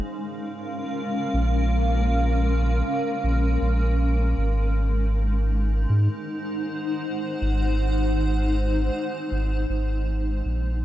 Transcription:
Already playing: G#3 C#4 D#4 A#4 F5
1.34 A#1
3.24 A#1
3.62 A#1
4.38 G#1
4.49 D#4
5.82 C5
5.88 G#2 F#5
7.42 G#1
9.31 G#1
9.70 G#1
10.45 A#1
10.72 A#4

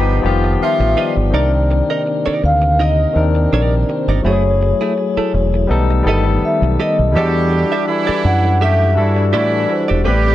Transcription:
Already playing: G1 F3 G3 B3 D#4 F4 G4 B4 D#5
0.22 F1 D#3 F3 B3 F4 G4, muted clean electric guitar stroke
0.44 muted clean electric guitar stroke
0.61 F3 F4 E5, muted fingered electric bass stroke
0.80 A1, muted clean electric guitar stroke
0.97 F4 B4 D5 D#5
1.17 G1
1.30 C2 C3 D#3 A#3 C4 D4 D#4 G4 A#4
1.34 A#4 D5
1.70 muted clean electric guitar stroke
1.90 D#4 A#4 D#5
2.06 muted clean electric guitar stroke
2.26 D#4 A#4 D5, muted fingered electric bass stroke
2.43 D2 F5, muted clean electric guitar stroke
2.62 muted clean electric guitar stroke
2.79 D#4 A#4 D#5
3.13 D#2 D#3 C4 D4 A#4, muted clean electric guitar stroke
3.18 D5
3.35 muted clean electric guitar stroke
3.53 A#1 D#4 A#4 D5
3.83 D5
3.89 C5, muted clean electric guitar stroke
4.08 G1 D#4 A#4 D5
4.22 F#1 F#3 A3 E4 F#4 G#4
4.26 G#4 C#5
4.33 G#4
4.62 muted clean electric guitar stroke
4.81 A3 E4 G#4
4.97 muted clean electric guitar stroke
5.17 A3 E4 A4, muted fingered electric bass stroke
5.34 E1, muted clean electric guitar stroke
5.54 muted clean electric guitar stroke
5.67 B1 D#3 G3 A3 B3 D#4 A4, muted clean electric guitar stroke
5.91 muted clean electric guitar stroke
6.03 G1 D#3 G3 B3 A4
6.07 G4 A4 D#5
6.27 muted clean electric guitar stroke
6.42 E5, muted fingered electric bass stroke
6.62 B1, muted clean electric guitar stroke
6.80 G4 A4 D#5
6.99 B1, muted clean electric guitar stroke
7.12 E2 E3 G3 D4 E4 F#4 G4 A4 F#5
7.16 G4 A4 D5
7.52 muted clean electric guitar stroke
7.72 G4 A4 E5
7.88 E3 E4, muted clean electric guitar stroke
8.07 G4 A4 D5, muted fingered electric bass stroke
8.24 F#2 F#5, muted clean electric guitar stroke
8.45 muted clean electric guitar stroke
8.61 A3 G4 A4 E5
8.94 G2 E3 G3 D4 E4 F#4 A4, muted clean electric guitar stroke
9.00 D5
9.17 muted clean electric guitar stroke
9.33 A2 E3 E4 G4 A4 D5
9.69 C5, muted clean electric guitar stroke
9.88 E1 G4 A4 D5
10.04 A1 G3 A3 B3 C4 G4 B4
10.08 C4 D5

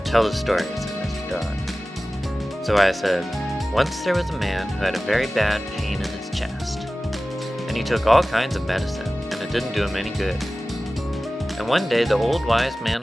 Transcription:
0.05 F#1 D#3 G#3 A#3 C#4 D#4 F#4 G#4 D#5, kick, closed hi-hat, tambourine
0.22 snare, closed hi-hat
0.33 F1, kick, closed hi-hat
0.49 closed hi-hat
0.59 snare, clap, closed hi-hat, tambourine
0.77 F#1, closed hi-hat
0.87 closed hi-hat, tambourine
1.04 F#1, kick, snare, closed hi-hat
1.14 closed hi-hat, tambourine
1.31 muted slap bass stroke, closed hi-hat
1.42 C#2, kick, closed hi-hat, tambourine
1.58 kick, closed hi-hat
1.69 snare, clap, closed hi-hat, tambourine
1.86 closed hi-hat
1.96 A#1, closed hi-hat, tambourine
2.13 C2, closed hi-hat
2.23 C#2 C#3 F3 C4 D#4 F4 G#4 C#5, kick, closed hi-hat, tambourine
2.40 snare, closed hi-hat
2.51 D#5, closed hi-hat
2.67 C2, kick, closed hi-hat
2.78 F5, snare, clap, closed hi-hat, tambourine
2.95 closed hi-hat
3.06 F#5, closed hi-hat, tambourine
3.22 snare, closed hi-hat
3.33 C#2 G#5, closed hi-hat, tambourine
3.49 closed hi-hat
3.60 A#5, kick, closed hi-hat, tambourine
3.77 C#2, kick, closed hi-hat
3.87 snare, clap, closed hi-hat, tambourine
4.04 closed hi-hat
4.14 G#1, kick, closed hi-hat, tambourine
4.31 F1, closed hi-hat
4.41 F#1 D#3 G#3 A#3 C#4 D#4 F#4 G#4 G#5, kick, closed hi-hat, tambourine
4.59 snare, closed hi-hat
4.69 F1 F#5, kick, closed hi-hat
4.86 closed hi-hat
4.96 D#5, snare, clap, closed hi-hat, tambourine
5.13 F#1, closed hi-hat
5.23 C#5, open hi-hat, tambourine
5.40 F#1, kick, closed hi-hat
5.51 closed hi-hat, tambourine
5.67 muted slap bass stroke, closed hi-hat
5.78 C#2, kick, closed hi-hat, tambourine
5.95 kick, closed hi-hat
6.05 D#5, snare, clap, closed hi-hat, tambourine
6.22 closed hi-hat
6.32 A#1, kick, open hi-hat, tambourine
6.49 C2, closed hi-hat
6.59 C#2 C3 F3 G#3 D#4 F4 F#4 F5, kick, closed hi-hat, tambourine
6.68 G#4
6.77 snare, closed hi-hat
6.87 D#5, closed hi-hat
7.04 C2, kick, closed hi-hat
7.14 C5, snare, clap, closed hi-hat, tambourine
7.31 closed hi-hat
7.42 closed hi-hat, tambourine
7.58 snare, closed hi-hat
7.69 C#2 C#5, closed hi-hat, tambourine
7.85 closed hi-hat
7.96 kick, closed hi-hat, tambourine
8.13 C#2, kick, closed hi-hat
8.23 C#5, snare, clap, closed hi-hat, tambourine
8.40 closed hi-hat
8.51 G#1 C4 D#4 F4 G#4, kick, closed hi-hat, tambourine
8.68 F1, closed hi-hat
8.77 F#1 D#3 G#3 A#3 C#4 D#4 F#4 G#4 D#5, kick, closed hi-hat, tambourine
8.95 snare, closed hi-hat
9.05 F1, kick, closed hi-hat
9.22 closed hi-hat
9.32 snare, clap, closed hi-hat, tambourine
9.49 F#1, closed hi-hat
9.60 closed hi-hat, tambourine
9.77 F#1, kick, snare, closed hi-hat
9.87 closed hi-hat, tambourine
10.04 muted slap bass stroke, closed hi-hat
10.14 C#2, kick, closed hi-hat, tambourine
10.31 kick, closed hi-hat
10.42 A#3 C#4 D#4 G#4, snare, clap, closed hi-hat, tambourine
10.59 closed hi-hat
10.69 A#1, closed hi-hat, tambourine
10.86 C2, closed hi-hat
10.96 C#2 C#3 F3 C4 D#4 F4 G#4 C#5, kick, closed hi-hat, tambourine
11.13 snare, closed hi-hat
11.23 D#5, closed hi-hat
11.40 C2, kick, closed hi-hat
11.50 F5, snare, clap, closed hi-hat, tambourine
11.68 closed hi-hat
11.78 closed hi-hat, tambourine
11.95 snare, closed hi-hat
12.05 C#2 G#5, closed hi-hat, tambourine
12.22 closed hi-hat
12.33 A#5, kick, closed hi-hat, tambourine
12.49 C#2, kick, closed hi-hat
12.60 snare, clap, closed hi-hat, tambourine
12.77 closed hi-hat
12.87 G#1, kick, closed hi-hat, tambourine

